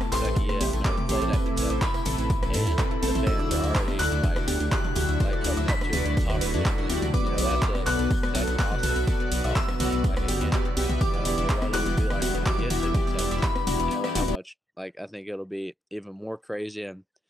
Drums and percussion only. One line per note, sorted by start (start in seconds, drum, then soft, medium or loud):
0.01 cross-stick medium
0.01 closed hi-hat soft
0.01 tambourine soft
0.01 high conga medium
0.12 clap medium
0.12 open hi-hat loud
0.12 ride medium
0.12 tambourine medium
0.24 closed hi-hat medium
0.24 tambourine soft
0.36 kick loud
0.36 closed hi-hat medium
0.36 tambourine medium
0.49 cross-stick medium
0.49 closed hi-hat soft
0.49 tambourine soft
0.61 open hi-hat loud
0.61 ride medium
0.61 tambourine medium
0.61 high conga loud
0.73 closed hi-hat medium
0.73 tambourine soft
0.85 kick loud
0.85 clap loud
0.85 closed hi-hat medium
0.85 tambourine medium
0.97 closed hi-hat soft
0.97 mid tom medium
1.09 mid tom medium
1.09 open hi-hat loud
1.09 ride medium
1.09 tambourine medium
1.22 closed hi-hat medium
1.22 tambourine soft
1.33 kick loud
1.33 closed hi-hat medium
1.33 tambourine medium
1.46 closed hi-hat soft
1.57 open hi-hat loud
1.57 ride medium
1.57 tambourine medium
1.70 closed hi-hat medium
1.70 tambourine soft
1.70 high woodblock medium
1.81 kick loud
1.81 clap loud
1.81 closed hi-hat medium
1.81 tambourine medium
1.94 cross-stick medium
1.94 closed hi-hat soft
1.94 tambourine soft
2.05 mid tom loud
2.05 open hi-hat loud
2.05 ride medium
2.05 tambourine medium
2.18 closed hi-hat medium
2.18 tambourine soft
2.30 kick loud
2.30 closed hi-hat medium
2.30 tambourine medium
2.43 cross-stick medium
2.43 closed hi-hat soft
2.43 tambourine soft
2.53 open hi-hat loud
2.53 ride medium
2.53 tambourine medium
2.66 closed hi-hat medium
2.66 tambourine soft
2.78 kick loud
2.78 clap loud
2.78 closed hi-hat medium
2.78 tambourine medium
2.91 closed hi-hat soft
3.03 open hi-hat loud
3.03 ride medium
3.03 tambourine loud
3.03 high conga medium
3.15 closed hi-hat medium
3.15 mid tom loud
3.15 tambourine soft
3.26 kick loud
3.26 closed hi-hat medium
3.26 tambourine medium
3.39 closed hi-hat soft
3.39 high woodblock medium
3.51 open hi-hat loud
3.51 ride medium
3.51 tambourine loud
3.63 closed hi-hat medium
3.63 tambourine soft
3.75 kick loud
3.75 clap loud
3.75 closed hi-hat soft
3.75 tambourine medium
3.88 cross-stick medium
3.88 closed hi-hat soft
3.88 tambourine soft
3.88 high conga medium
3.99 clap medium
3.99 open hi-hat loud
3.99 ride medium
3.99 tambourine loud
4.12 closed hi-hat medium
4.12 tambourine soft
4.24 kick loud
4.24 closed hi-hat medium
4.24 tambourine medium
4.36 cross-stick medium
4.36 closed hi-hat soft
4.36 tambourine soft
4.48 open hi-hat loud
4.48 ride medium
4.48 tambourine loud
4.48 high conga medium
4.60 closed hi-hat medium
4.60 tambourine soft
4.72 kick loud
4.72 clap loud
4.72 closed hi-hat medium
4.72 tambourine medium
4.85 closed hi-hat soft
4.85 mid tom loud
4.95 mid tom medium
4.95 open hi-hat loud
4.95 ride medium
4.95 tambourine loud
5.08 closed hi-hat medium
5.08 tambourine soft
5.20 kick loud
5.20 closed hi-hat soft
5.20 tambourine medium
5.33 closed hi-hat soft
5.33 high woodblock medium
5.44 open hi-hat loud
5.44 ride medium
5.44 tambourine loud
5.57 closed hi-hat medium
5.57 tambourine soft
5.57 high woodblock medium
5.68 kick loud
5.68 clap loud
5.68 closed hi-hat soft
5.68 tambourine medium
5.81 cross-stick medium
5.81 closed hi-hat soft
5.81 tambourine soft
5.93 mid tom loud
5.93 open hi-hat loud
5.93 ride medium
5.93 tambourine medium
5.93 high conga medium
6.06 closed hi-hat soft
6.06 tambourine soft
6.17 kick loud
6.17 closed hi-hat soft
6.17 tambourine medium
6.30 cross-stick medium
6.30 closed hi-hat soft
6.30 tambourine soft
6.41 open hi-hat loud
6.41 ride medium
6.41 tambourine medium
6.54 closed hi-hat medium
6.54 tambourine soft
6.65 kick loud
6.65 clap loud
6.65 closed hi-hat medium
6.65 tambourine medium
6.78 closed hi-hat soft
6.89 open hi-hat loud
6.89 ride medium
6.89 tambourine loud
6.89 high conga medium
7.02 closed hi-hat soft
7.02 mid tom loud
7.02 tambourine soft
7.14 kick loud
7.14 closed hi-hat soft
7.14 tambourine medium
7.27 closed hi-hat soft
7.27 high woodblock medium
7.38 open hi-hat loud
7.38 ride medium
7.38 tambourine medium
7.51 closed hi-hat soft
7.51 tambourine soft
7.62 kick loud
7.62 clap loud
7.62 closed hi-hat soft
7.62 tambourine soft
7.75 cross-stick medium
7.75 closed hi-hat soft
7.75 tambourine soft
7.75 high conga medium
7.86 clap medium
7.86 open hi-hat loud
7.86 ride medium
7.86 tambourine medium
7.99 closed hi-hat medium
7.99 tambourine soft
8.11 kick loud
8.11 closed hi-hat soft
8.11 tambourine medium
8.23 cross-stick medium
8.23 closed hi-hat soft
8.23 tambourine soft
8.35 open hi-hat loud
8.35 ride medium
8.35 tambourine medium
8.35 high conga medium
8.47 closed hi-hat medium
8.47 tambourine soft
8.59 kick loud
8.59 clap loud
8.59 closed hi-hat medium
8.59 tambourine medium
8.72 closed hi-hat soft
8.72 mid tom loud
8.83 mid tom medium
8.83 open hi-hat medium
8.83 ride medium
8.83 tambourine medium
8.96 closed hi-hat medium
8.96 tambourine soft
9.07 kick loud
9.07 closed hi-hat medium
9.07 tambourine medium
9.20 closed hi-hat soft
9.32 open hi-hat loud
9.32 ride medium
9.32 tambourine loud
9.44 closed hi-hat medium
9.44 tambourine soft
9.44 high woodblock medium
9.56 kick loud
9.56 clap loud
9.56 closed hi-hat medium
9.56 tambourine soft
9.68 cross-stick medium
9.68 closed hi-hat soft
9.68 tambourine soft
9.80 mid tom medium
9.80 open hi-hat medium
9.80 ride medium
9.80 tambourine medium
9.93 closed hi-hat medium
10.04 kick loud
10.04 closed hi-hat medium
10.04 tambourine soft
10.16 cross-stick medium
10.16 closed hi-hat soft
10.16 tambourine soft
10.28 open hi-hat loud
10.28 ride medium
10.28 tambourine medium
10.41 closed hi-hat medium
10.41 tambourine soft
10.53 kick loud
10.53 clap loud
10.53 closed hi-hat medium
10.53 tambourine medium
10.65 closed hi-hat soft
10.77 open hi-hat medium
10.77 ride medium
10.77 tambourine medium
10.77 high conga medium
10.89 closed hi-hat medium
10.89 mid tom medium
10.89 tambourine soft
11.01 kick loud
11.01 closed hi-hat medium
11.01 tambourine medium
11.14 closed hi-hat soft
11.14 high woodblock medium
11.25 open hi-hat loud
11.25 ride medium
11.25 tambourine loud
11.38 closed hi-hat medium
11.38 tambourine soft
11.49 kick loud
11.49 clap loud
11.49 closed hi-hat medium
11.49 tambourine medium
11.62 cross-stick medium
11.62 closed hi-hat soft
11.62 tambourine soft
11.62 high conga medium
11.74 clap medium
11.74 open hi-hat medium
11.74 ride medium
11.74 tambourine medium
11.85 closed hi-hat medium
11.85 tambourine soft
11.97 kick loud
11.97 closed hi-hat medium
11.97 tambourine medium
12.10 cross-stick medium
12.10 closed hi-hat soft
12.10 tambourine soft
12.22 open hi-hat loud
12.22 ride medium
12.22 tambourine loud
12.22 high conga loud
12.35 closed hi-hat medium
12.35 tambourine soft
12.46 kick loud
12.46 clap loud
12.46 closed hi-hat medium
12.46 tambourine soft
12.59 closed hi-hat soft
12.59 mid tom medium
12.70 mid tom medium
12.70 open hi-hat medium
12.70 ride medium
12.70 tambourine loud
12.82 closed hi-hat medium
12.82 tambourine soft
12.94 kick loud
12.94 closed hi-hat medium
12.94 tambourine medium
13.07 closed hi-hat soft
13.07 tambourine soft
13.07 high woodblock medium
13.19 open hi-hat loud
13.19 ride medium
13.19 tambourine medium
13.31 closed hi-hat medium
13.31 tambourine soft
13.31 high woodblock medium
13.43 kick loud
13.43 clap loud
13.43 closed hi-hat medium
13.43 tambourine soft
13.55 cross-stick medium
13.55 closed hi-hat soft
13.55 tambourine soft
13.55 high conga medium
13.67 mid tom medium
13.67 open hi-hat medium
13.67 ride medium
13.67 tambourine loud
13.67 high conga medium
13.80 closed hi-hat medium
13.80 tambourine soft
13.91 closed hi-hat medium
13.91 tambourine soft
14.04 cross-stick medium
14.04 closed hi-hat soft
14.04 tambourine soft
14.15 mid tom medium
14.15 open hi-hat loud
14.15 high tom medium
14.15 ride medium
14.15 tambourine medium
14.28 closed hi-hat medium
14.28 tambourine soft